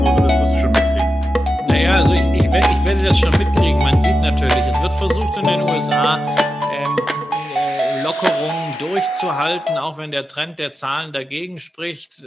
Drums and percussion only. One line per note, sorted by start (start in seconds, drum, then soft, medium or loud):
0.18 kick medium
0.29 closed hi-hat medium
0.76 clap loud
0.76 closed hi-hat medium
0.99 closed hi-hat medium
1.23 closed hi-hat medium
1.35 cross-stick loud
1.46 closed hi-hat medium
1.70 kick loud
1.70 closed hi-hat medium
1.93 closed hi-hat medium
2.05 kick medium
2.17 closed hi-hat medium
2.40 kick medium
2.63 clap loud
2.63 closed hi-hat medium
2.87 closed hi-hat medium
2.99 closed hi-hat medium
3.10 kick loud
3.10 closed hi-hat medium
3.23 cross-stick loud
3.23 closed hi-hat soft
3.34 kick loud
3.34 clap medium
3.34 closed hi-hat medium
3.57 kick loud
3.57 closed hi-hat medium
3.93 kick medium
4.04 closed hi-hat medium
4.51 clap loud
4.51 closed hi-hat medium
4.74 closed hi-hat medium
4.98 closed hi-hat medium
5.10 cross-stick loud
5.21 closed hi-hat medium
5.45 closed hi-hat medium
5.68 open hi-hat medium
5.92 closed hi-hat medium
6.04 cross-stick medium
6.38 clap loud
6.38 closed hi-hat medium
6.62 closed hi-hat medium
6.85 closed hi-hat medium
6.98 cross-stick loud
7.09 clap medium
7.09 closed hi-hat medium
7.32 closed hi-hat medium
7.79 closed hi-hat medium
8.26 clap loud
8.26 closed hi-hat medium
8.49 closed hi-hat medium
8.73 closed hi-hat medium
8.96 closed hi-hat medium
9.20 closed hi-hat medium
9.43 closed hi-hat medium
9.67 closed hi-hat medium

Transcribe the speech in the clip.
Motto, das musst du schon mitkriegen? Naja, also ich, ich, ich werde das schon mitkriegen. Man sieht natürlich, es wird versucht in den USA ähm, äh, Lockerungen durchzuhalten, auch wenn der Trend der Zahlen dagegen spricht.